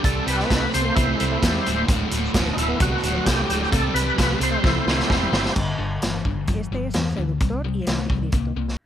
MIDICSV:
0, 0, Header, 1, 5, 480
1, 0, Start_track
1, 0, Tempo, 460123
1, 47, Time_signature, 4, 2, 24, 8
1, 9149, End_track
2, 0, Start_track
2, 0, Title_t, "Tonewheel organ"
2, 0, Program_c, 0, 16
2, 49, Note_on_c, 0, 69, 77
2, 281, Note_off_c, 0, 69, 0
2, 292, Note_on_c, 0, 71, 80
2, 755, Note_off_c, 0, 71, 0
2, 773, Note_on_c, 0, 72, 86
2, 988, Note_off_c, 0, 72, 0
2, 996, Note_on_c, 0, 64, 85
2, 1000, Note_on_c, 0, 72, 86
2, 1918, Note_off_c, 0, 64, 0
2, 1933, Note_off_c, 0, 72, 0
2, 2644, Note_on_c, 0, 63, 60
2, 2675, Note_off_c, 0, 63, 0
2, 2698, Note_on_c, 0, 64, 82
2, 2924, Note_off_c, 0, 64, 0
2, 2943, Note_on_c, 0, 66, 85
2, 3398, Note_off_c, 0, 66, 0
2, 3405, Note_on_c, 0, 67, 95
2, 3868, Note_off_c, 0, 67, 0
2, 3880, Note_on_c, 0, 69, 88
2, 4113, Note_off_c, 0, 69, 0
2, 4114, Note_on_c, 0, 71, 97
2, 4582, Note_off_c, 0, 71, 0
2, 4624, Note_on_c, 0, 72, 94
2, 4843, Note_off_c, 0, 72, 0
2, 4852, Note_on_c, 0, 64, 83
2, 4856, Note_on_c, 0, 72, 97
2, 5764, Note_off_c, 0, 64, 0
2, 5779, Note_off_c, 0, 72, 0
2, 9149, End_track
3, 0, Start_track
3, 0, Title_t, "Distorted electric guitar"
3, 0, Program_c, 1, 30
3, 43, Note_on_c, 1, 48, 87
3, 46, Note_on_c, 1, 55, 95
3, 261, Note_off_c, 1, 48, 0
3, 262, Note_off_c, 1, 55, 0
3, 276, Note_on_c, 1, 48, 65
3, 284, Note_on_c, 1, 55, 79
3, 497, Note_off_c, 1, 48, 0
3, 501, Note_off_c, 1, 55, 0
3, 525, Note_on_c, 1, 48, 86
3, 529, Note_on_c, 1, 57, 83
3, 742, Note_off_c, 1, 48, 0
3, 744, Note_off_c, 1, 57, 0
3, 771, Note_on_c, 1, 48, 74
3, 773, Note_on_c, 1, 57, 88
3, 984, Note_off_c, 1, 48, 0
3, 986, Note_off_c, 1, 57, 0
3, 1009, Note_on_c, 1, 48, 80
3, 1010, Note_on_c, 1, 57, 85
3, 1223, Note_off_c, 1, 48, 0
3, 1224, Note_off_c, 1, 57, 0
3, 1251, Note_on_c, 1, 48, 83
3, 1251, Note_on_c, 1, 57, 81
3, 1464, Note_off_c, 1, 48, 0
3, 1464, Note_off_c, 1, 57, 0
3, 1489, Note_on_c, 1, 48, 74
3, 1497, Note_on_c, 1, 55, 91
3, 1703, Note_off_c, 1, 48, 0
3, 1707, Note_off_c, 1, 55, 0
3, 1731, Note_on_c, 1, 38, 67
3, 1741, Note_on_c, 1, 45, 75
3, 1944, Note_off_c, 1, 38, 0
3, 1949, Note_off_c, 1, 45, 0
3, 1978, Note_on_c, 1, 38, 78
3, 1984, Note_on_c, 1, 45, 94
3, 2187, Note_off_c, 1, 38, 0
3, 2190, Note_off_c, 1, 45, 0
3, 2217, Note_on_c, 1, 38, 69
3, 2217, Note_on_c, 1, 45, 75
3, 2426, Note_off_c, 1, 38, 0
3, 2426, Note_off_c, 1, 45, 0
3, 2457, Note_on_c, 1, 38, 85
3, 2460, Note_on_c, 1, 47, 100
3, 2666, Note_off_c, 1, 38, 0
3, 2668, Note_off_c, 1, 47, 0
3, 2704, Note_on_c, 1, 38, 83
3, 2707, Note_on_c, 1, 47, 91
3, 2909, Note_off_c, 1, 38, 0
3, 2911, Note_off_c, 1, 47, 0
3, 2933, Note_on_c, 1, 38, 83
3, 2935, Note_on_c, 1, 47, 89
3, 3144, Note_off_c, 1, 38, 0
3, 3145, Note_off_c, 1, 47, 0
3, 3179, Note_on_c, 1, 47, 91
3, 3181, Note_on_c, 1, 38, 80
3, 3387, Note_off_c, 1, 47, 0
3, 3388, Note_off_c, 1, 38, 0
3, 3414, Note_on_c, 1, 38, 81
3, 3421, Note_on_c, 1, 45, 97
3, 3624, Note_off_c, 1, 38, 0
3, 3627, Note_off_c, 1, 45, 0
3, 3650, Note_on_c, 1, 38, 64
3, 3656, Note_on_c, 1, 45, 65
3, 3862, Note_off_c, 1, 38, 0
3, 3865, Note_off_c, 1, 45, 0
3, 3881, Note_on_c, 1, 48, 85
3, 3891, Note_on_c, 1, 55, 102
3, 4097, Note_off_c, 1, 48, 0
3, 4102, Note_off_c, 1, 55, 0
3, 4123, Note_on_c, 1, 48, 71
3, 4131, Note_on_c, 1, 55, 78
3, 4338, Note_off_c, 1, 48, 0
3, 4342, Note_off_c, 1, 55, 0
3, 4358, Note_on_c, 1, 48, 76
3, 4360, Note_on_c, 1, 57, 95
3, 4575, Note_off_c, 1, 48, 0
3, 4576, Note_off_c, 1, 57, 0
3, 4591, Note_on_c, 1, 48, 80
3, 4592, Note_on_c, 1, 57, 85
3, 4811, Note_off_c, 1, 48, 0
3, 4812, Note_off_c, 1, 57, 0
3, 4826, Note_on_c, 1, 48, 76
3, 4834, Note_on_c, 1, 57, 86
3, 5049, Note_off_c, 1, 48, 0
3, 5053, Note_off_c, 1, 57, 0
3, 5083, Note_on_c, 1, 48, 66
3, 5090, Note_on_c, 1, 57, 87
3, 5297, Note_off_c, 1, 48, 0
3, 5301, Note_off_c, 1, 57, 0
3, 5321, Note_on_c, 1, 48, 82
3, 5326, Note_on_c, 1, 55, 100
3, 5536, Note_off_c, 1, 48, 0
3, 5539, Note_off_c, 1, 55, 0
3, 5553, Note_on_c, 1, 48, 66
3, 5554, Note_on_c, 1, 55, 73
3, 5773, Note_off_c, 1, 48, 0
3, 5773, Note_off_c, 1, 55, 0
3, 5788, Note_on_c, 1, 43, 67
3, 5796, Note_on_c, 1, 50, 80
3, 6010, Note_off_c, 1, 43, 0
3, 6014, Note_off_c, 1, 50, 0
3, 6034, Note_on_c, 1, 43, 52
3, 6034, Note_on_c, 1, 50, 56
3, 6253, Note_off_c, 1, 50, 0
3, 6254, Note_off_c, 1, 43, 0
3, 6286, Note_on_c, 1, 43, 60
3, 6289, Note_on_c, 1, 52, 71
3, 6500, Note_off_c, 1, 43, 0
3, 6501, Note_off_c, 1, 52, 0
3, 6520, Note_on_c, 1, 43, 54
3, 6530, Note_on_c, 1, 50, 68
3, 6737, Note_off_c, 1, 43, 0
3, 6742, Note_off_c, 1, 50, 0
3, 6762, Note_on_c, 1, 43, 62
3, 6770, Note_on_c, 1, 53, 69
3, 6978, Note_off_c, 1, 43, 0
3, 6982, Note_off_c, 1, 53, 0
3, 7011, Note_on_c, 1, 43, 61
3, 7013, Note_on_c, 1, 53, 69
3, 7223, Note_off_c, 1, 43, 0
3, 7224, Note_off_c, 1, 53, 0
3, 7247, Note_on_c, 1, 52, 74
3, 7248, Note_on_c, 1, 43, 71
3, 7461, Note_off_c, 1, 52, 0
3, 7462, Note_off_c, 1, 43, 0
3, 7476, Note_on_c, 1, 43, 52
3, 7487, Note_on_c, 1, 50, 65
3, 7696, Note_off_c, 1, 43, 0
3, 7702, Note_off_c, 1, 50, 0
3, 7729, Note_on_c, 1, 48, 71
3, 7731, Note_on_c, 1, 55, 74
3, 7943, Note_off_c, 1, 48, 0
3, 7944, Note_off_c, 1, 55, 0
3, 7974, Note_on_c, 1, 48, 58
3, 7975, Note_on_c, 1, 55, 64
3, 8186, Note_off_c, 1, 48, 0
3, 8186, Note_off_c, 1, 55, 0
3, 8222, Note_on_c, 1, 48, 65
3, 8222, Note_on_c, 1, 57, 74
3, 8430, Note_off_c, 1, 48, 0
3, 8430, Note_off_c, 1, 57, 0
3, 8458, Note_on_c, 1, 48, 63
3, 8470, Note_on_c, 1, 55, 66
3, 8668, Note_off_c, 1, 48, 0
3, 8675, Note_off_c, 1, 55, 0
3, 8699, Note_on_c, 1, 48, 59
3, 8708, Note_on_c, 1, 58, 70
3, 8909, Note_off_c, 1, 48, 0
3, 8914, Note_off_c, 1, 58, 0
3, 8934, Note_on_c, 1, 48, 63
3, 8936, Note_on_c, 1, 58, 72
3, 9147, Note_off_c, 1, 48, 0
3, 9148, Note_off_c, 1, 58, 0
3, 9149, End_track
4, 0, Start_track
4, 0, Title_t, "Fingered electric bass"
4, 0, Program_c, 2, 33
4, 45, Note_on_c, 2, 36, 97
4, 207, Note_off_c, 2, 36, 0
4, 280, Note_on_c, 2, 36, 80
4, 443, Note_off_c, 2, 36, 0
4, 528, Note_on_c, 2, 36, 70
4, 689, Note_off_c, 2, 36, 0
4, 777, Note_on_c, 2, 36, 78
4, 935, Note_off_c, 2, 36, 0
4, 1011, Note_on_c, 2, 36, 87
4, 1171, Note_off_c, 2, 36, 0
4, 1262, Note_on_c, 2, 36, 91
4, 1417, Note_off_c, 2, 36, 0
4, 1490, Note_on_c, 2, 40, 88
4, 1650, Note_off_c, 2, 40, 0
4, 1744, Note_on_c, 2, 26, 76
4, 1899, Note_off_c, 2, 26, 0
4, 1969, Note_on_c, 2, 26, 89
4, 2129, Note_off_c, 2, 26, 0
4, 2211, Note_on_c, 2, 26, 89
4, 2370, Note_off_c, 2, 26, 0
4, 2445, Note_on_c, 2, 26, 82
4, 2606, Note_off_c, 2, 26, 0
4, 2680, Note_on_c, 2, 26, 86
4, 2842, Note_off_c, 2, 26, 0
4, 2923, Note_on_c, 2, 36, 91
4, 3084, Note_off_c, 2, 36, 0
4, 3160, Note_on_c, 2, 26, 90
4, 3322, Note_off_c, 2, 26, 0
4, 3412, Note_on_c, 2, 36, 86
4, 3570, Note_off_c, 2, 36, 0
4, 3642, Note_on_c, 2, 26, 81
4, 3803, Note_off_c, 2, 26, 0
4, 3882, Note_on_c, 2, 36, 96
4, 4043, Note_off_c, 2, 36, 0
4, 4108, Note_on_c, 2, 36, 84
4, 4273, Note_off_c, 2, 36, 0
4, 4369, Note_on_c, 2, 36, 74
4, 4527, Note_off_c, 2, 36, 0
4, 4590, Note_on_c, 2, 36, 92
4, 4755, Note_off_c, 2, 36, 0
4, 4840, Note_on_c, 2, 36, 84
4, 5001, Note_off_c, 2, 36, 0
4, 5067, Note_on_c, 2, 36, 83
4, 5232, Note_off_c, 2, 36, 0
4, 5316, Note_on_c, 2, 28, 88
4, 5478, Note_off_c, 2, 28, 0
4, 5548, Note_on_c, 2, 31, 86
4, 5714, Note_off_c, 2, 31, 0
4, 5804, Note_on_c, 2, 31, 75
4, 6006, Note_off_c, 2, 31, 0
4, 6033, Note_on_c, 2, 31, 68
4, 6240, Note_off_c, 2, 31, 0
4, 6278, Note_on_c, 2, 31, 62
4, 6483, Note_off_c, 2, 31, 0
4, 6522, Note_on_c, 2, 31, 67
4, 6726, Note_off_c, 2, 31, 0
4, 6763, Note_on_c, 2, 31, 64
4, 6967, Note_off_c, 2, 31, 0
4, 7000, Note_on_c, 2, 31, 63
4, 7205, Note_off_c, 2, 31, 0
4, 7246, Note_on_c, 2, 40, 63
4, 7449, Note_off_c, 2, 40, 0
4, 7492, Note_on_c, 2, 38, 69
4, 7693, Note_off_c, 2, 38, 0
4, 7730, Note_on_c, 2, 36, 80
4, 8136, Note_off_c, 2, 36, 0
4, 8209, Note_on_c, 2, 36, 60
4, 8412, Note_off_c, 2, 36, 0
4, 8448, Note_on_c, 2, 36, 75
4, 8652, Note_off_c, 2, 36, 0
4, 8688, Note_on_c, 2, 36, 70
4, 8892, Note_off_c, 2, 36, 0
4, 8927, Note_on_c, 2, 36, 72
4, 9131, Note_off_c, 2, 36, 0
4, 9149, End_track
5, 0, Start_track
5, 0, Title_t, "Drums"
5, 44, Note_on_c, 9, 36, 114
5, 44, Note_on_c, 9, 42, 82
5, 148, Note_off_c, 9, 36, 0
5, 148, Note_off_c, 9, 42, 0
5, 287, Note_on_c, 9, 42, 62
5, 391, Note_off_c, 9, 42, 0
5, 411, Note_on_c, 9, 38, 28
5, 516, Note_off_c, 9, 38, 0
5, 526, Note_on_c, 9, 36, 81
5, 528, Note_on_c, 9, 42, 77
5, 536, Note_on_c, 9, 38, 115
5, 631, Note_off_c, 9, 36, 0
5, 632, Note_off_c, 9, 42, 0
5, 640, Note_off_c, 9, 38, 0
5, 774, Note_on_c, 9, 42, 69
5, 878, Note_off_c, 9, 42, 0
5, 1008, Note_on_c, 9, 36, 113
5, 1011, Note_on_c, 9, 42, 93
5, 1112, Note_off_c, 9, 36, 0
5, 1115, Note_off_c, 9, 42, 0
5, 1249, Note_on_c, 9, 42, 75
5, 1354, Note_off_c, 9, 42, 0
5, 1487, Note_on_c, 9, 36, 81
5, 1487, Note_on_c, 9, 42, 95
5, 1495, Note_on_c, 9, 38, 120
5, 1591, Note_off_c, 9, 36, 0
5, 1591, Note_off_c, 9, 42, 0
5, 1600, Note_off_c, 9, 38, 0
5, 1735, Note_on_c, 9, 42, 72
5, 1839, Note_off_c, 9, 42, 0
5, 1965, Note_on_c, 9, 42, 94
5, 1966, Note_on_c, 9, 36, 123
5, 2070, Note_off_c, 9, 42, 0
5, 2071, Note_off_c, 9, 36, 0
5, 2204, Note_on_c, 9, 42, 62
5, 2308, Note_off_c, 9, 42, 0
5, 2442, Note_on_c, 9, 42, 100
5, 2445, Note_on_c, 9, 36, 79
5, 2450, Note_on_c, 9, 38, 116
5, 2546, Note_off_c, 9, 42, 0
5, 2549, Note_off_c, 9, 36, 0
5, 2555, Note_off_c, 9, 38, 0
5, 2689, Note_on_c, 9, 42, 80
5, 2793, Note_off_c, 9, 42, 0
5, 2921, Note_on_c, 9, 42, 93
5, 2926, Note_on_c, 9, 36, 118
5, 3025, Note_off_c, 9, 42, 0
5, 3030, Note_off_c, 9, 36, 0
5, 3165, Note_on_c, 9, 42, 76
5, 3269, Note_off_c, 9, 42, 0
5, 3403, Note_on_c, 9, 42, 91
5, 3405, Note_on_c, 9, 36, 76
5, 3411, Note_on_c, 9, 38, 108
5, 3507, Note_off_c, 9, 42, 0
5, 3509, Note_off_c, 9, 36, 0
5, 3515, Note_off_c, 9, 38, 0
5, 3649, Note_on_c, 9, 42, 72
5, 3753, Note_off_c, 9, 42, 0
5, 3886, Note_on_c, 9, 36, 110
5, 3886, Note_on_c, 9, 42, 94
5, 3990, Note_off_c, 9, 36, 0
5, 3990, Note_off_c, 9, 42, 0
5, 4128, Note_on_c, 9, 42, 65
5, 4232, Note_off_c, 9, 42, 0
5, 4364, Note_on_c, 9, 36, 84
5, 4366, Note_on_c, 9, 42, 87
5, 4375, Note_on_c, 9, 38, 113
5, 4469, Note_off_c, 9, 36, 0
5, 4471, Note_off_c, 9, 42, 0
5, 4479, Note_off_c, 9, 38, 0
5, 4602, Note_on_c, 9, 42, 66
5, 4706, Note_off_c, 9, 42, 0
5, 4840, Note_on_c, 9, 36, 116
5, 4846, Note_on_c, 9, 38, 65
5, 4944, Note_off_c, 9, 36, 0
5, 4950, Note_off_c, 9, 38, 0
5, 5087, Note_on_c, 9, 38, 80
5, 5192, Note_off_c, 9, 38, 0
5, 5211, Note_on_c, 9, 38, 58
5, 5316, Note_off_c, 9, 38, 0
5, 5320, Note_on_c, 9, 36, 82
5, 5325, Note_on_c, 9, 38, 81
5, 5424, Note_off_c, 9, 36, 0
5, 5429, Note_off_c, 9, 38, 0
5, 5561, Note_on_c, 9, 38, 100
5, 5665, Note_off_c, 9, 38, 0
5, 5688, Note_on_c, 9, 38, 86
5, 5793, Note_off_c, 9, 38, 0
5, 5800, Note_on_c, 9, 49, 72
5, 5802, Note_on_c, 9, 36, 85
5, 5904, Note_off_c, 9, 49, 0
5, 5906, Note_off_c, 9, 36, 0
5, 6278, Note_on_c, 9, 42, 54
5, 6287, Note_on_c, 9, 38, 98
5, 6383, Note_off_c, 9, 42, 0
5, 6391, Note_off_c, 9, 38, 0
5, 6520, Note_on_c, 9, 36, 67
5, 6625, Note_off_c, 9, 36, 0
5, 6753, Note_on_c, 9, 42, 53
5, 6761, Note_on_c, 9, 36, 82
5, 6858, Note_off_c, 9, 42, 0
5, 6865, Note_off_c, 9, 36, 0
5, 7235, Note_on_c, 9, 42, 54
5, 7243, Note_on_c, 9, 38, 97
5, 7339, Note_off_c, 9, 42, 0
5, 7348, Note_off_c, 9, 38, 0
5, 7724, Note_on_c, 9, 42, 47
5, 7727, Note_on_c, 9, 36, 94
5, 7828, Note_off_c, 9, 42, 0
5, 7832, Note_off_c, 9, 36, 0
5, 8205, Note_on_c, 9, 42, 50
5, 8214, Note_on_c, 9, 38, 88
5, 8310, Note_off_c, 9, 42, 0
5, 8318, Note_off_c, 9, 38, 0
5, 8448, Note_on_c, 9, 36, 71
5, 8552, Note_off_c, 9, 36, 0
5, 8680, Note_on_c, 9, 42, 49
5, 8687, Note_on_c, 9, 36, 93
5, 8785, Note_off_c, 9, 42, 0
5, 8791, Note_off_c, 9, 36, 0
5, 9057, Note_on_c, 9, 38, 27
5, 9149, Note_off_c, 9, 38, 0
5, 9149, End_track
0, 0, End_of_file